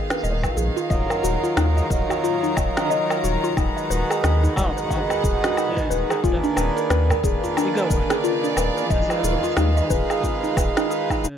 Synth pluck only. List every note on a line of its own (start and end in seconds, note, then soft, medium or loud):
0.10 0.22 B4 medium
0.24 0.42 D#5 medium
0.43 0.56 B4 medium
0.57 0.75 G#4 medium
0.77 0.89 F4 medium
0.90 1.08 D#5 loud
1.10 1.22 A#4 medium
1.23 1.41 F#4 medium
1.44 1.56 F4 medium
1.57 1.68 D#4 medium
1.77 1.89 D#5 medium
1.90 2.09 A#4 medium
2.10 2.23 F#4 medium
2.24 2.42 F4 medium
2.43 2.56 D#4 medium
2.57 2.76 D#5 medium
2.77 2.89 A#4 medium
2.90 3.08 D#5 loud
3.10 3.22 A#4 medium
3.24 3.42 F#4 medium
3.44 3.56 F4 medium
3.57 3.68 D#4 medium
3.77 3.89 D#5 medium
3.90 4.09 B4 medium
4.10 4.23 G#4 medium
4.24 4.41 F#4 medium
4.43 4.56 D#4 medium
4.57 4.76 D#5 medium
4.77 4.89 B4 medium
4.91 5.08 D#5 loud
5.10 5.22 B4 medium
5.24 5.42 G#4 medium
5.44 5.56 F#4 medium
5.57 5.69 D#4 medium
5.77 5.89 D#5 medium
5.90 6.09 B4 medium
6.10 6.23 G#4 medium
6.24 6.42 F4 medium
6.44 6.56 D4 medium
6.57 6.76 B4 medium
6.77 6.89 A#4 medium
6.90 7.08 B4 medium
7.10 7.22 A#4 medium
7.24 7.41 G#4 medium
7.44 7.56 F4 medium
7.57 7.68 D4 medium
7.77 7.89 B4 medium
7.91 8.09 A#4 medium
8.10 8.23 G#4 medium
8.24 8.42 F4 medium
8.44 8.56 D4 medium
8.57 8.76 B4 medium
8.77 8.89 A#4 medium
8.91 9.08 D#5 loud
9.10 9.22 B4 medium
9.24 9.42 G#4 medium
9.43 9.56 F4 medium
9.57 9.68 D#4 medium
9.77 9.89 D#5 medium
9.90 10.09 B4 medium
10.10 10.23 G#4 medium
10.24 10.42 F4 medium
10.43 10.56 D#4 medium
10.57 10.76 B4 medium
10.77 10.90 D#4 medium
10.90 11.09 G#4 loud
11.10 11.23 D#4 medium
11.24 11.31 D#4 medium